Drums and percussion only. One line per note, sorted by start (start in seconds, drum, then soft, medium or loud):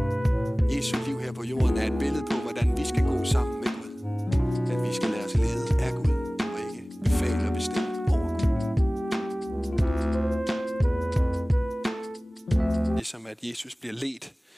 0.11 shaker soft
0.25 kick medium
0.25 shaker medium
0.45 shaker soft
0.59 kick loud
0.79 shaker soft
0.93 snare loud
0.93 clap medium
0.93 shaker medium
1.11 shaker soft
1.25 shaker soft
1.47 shaker medium
1.60 kick loud
1.60 shaker medium
1.79 shaker soft
2.13 shaker medium
2.28 snare loud
2.28 clap loud
2.28 shaker medium
2.48 shaker medium
2.62 kick medium
2.83 shaker soft
2.97 kick loud
2.97 shaker medium
3.18 shaker medium
3.31 kick loud
3.52 shaker soft
3.66 snare loud
3.66 clap medium
3.66 shaker medium
3.84 shaker soft
3.98 shaker soft
4.19 shaker medium
4.32 kick loud
4.32 closed hi-hat medium
4.32 shaker medium
4.51 shaker soft
4.55 shaker medium
4.66 shaker soft
4.86 shaker medium
5.01 snare loud
5.01 clap loud
5.01 closed hi-hat medium
5.01 shaker medium
5.21 shaker soft
5.21 shaker medium
5.35 kick loud
5.35 shaker soft
5.56 shaker soft
5.66 closed hi-hat medium
5.66 shaker medium
5.71 kick loud
5.71 shaker medium
5.88 shaker soft
5.90 shaker soft
6.04 kick medium
6.04 shaker soft
6.25 shaker soft
6.39 snare loud
6.39 clap medium
6.39 closed hi-hat medium
6.39 shaker medium
6.58 shaker soft
6.69 shaker soft
6.71 shaker soft
6.91 shaker soft
6.92 shaker medium
7.05 kick loud
7.05 closed hi-hat medium
7.05 shaker medium
7.25 shaker soft
7.28 shaker medium
7.40 shaker soft
7.59 shaker medium
7.73 snare loud
7.73 clap medium
7.73 closed hi-hat medium
7.73 shaker medium
7.94 shaker medium
7.94 shaker soft
8.07 kick loud
8.07 shaker soft
8.28 shaker soft
8.39 closed hi-hat medium
8.39 shaker medium
8.43 kick loud
8.43 shaker medium
8.60 shaker soft
8.63 shaker soft
8.77 kick loud
8.77 shaker soft
8.96 shaker soft
9.11 snare loud
9.11 clap medium
9.11 closed hi-hat medium
9.11 shaker medium
9.30 shaker soft
9.42 shaker soft
9.44 shaker soft
9.63 shaker soft
9.65 shaker medium
9.78 kick loud
9.78 closed hi-hat medium
9.78 shaker medium
9.97 shaker soft
10.01 shaker medium
10.12 shaker soft
10.31 shaker medium
10.47 snare loud
10.47 clap medium
10.47 closed hi-hat medium
10.47 shaker medium
10.67 shaker soft
10.67 shaker medium
10.80 kick medium
10.80 shaker soft
11.01 shaker soft
11.12 closed hi-hat medium
11.12 shaker medium
11.16 kick loud
11.16 shaker medium
11.33 shaker soft
11.36 shaker soft
11.50 kick loud
11.50 shaker soft
11.71 shaker soft
11.84 snare loud
11.84 clap medium
11.84 closed hi-hat medium
11.84 shaker medium
12.03 shaker soft
12.15 shaker soft
12.17 shaker soft
12.36 shaker soft
12.38 shaker medium
12.51 kick loud
12.51 closed hi-hat medium
12.51 shaker medium
12.70 shaker soft
12.74 shaker soft
12.85 shaker soft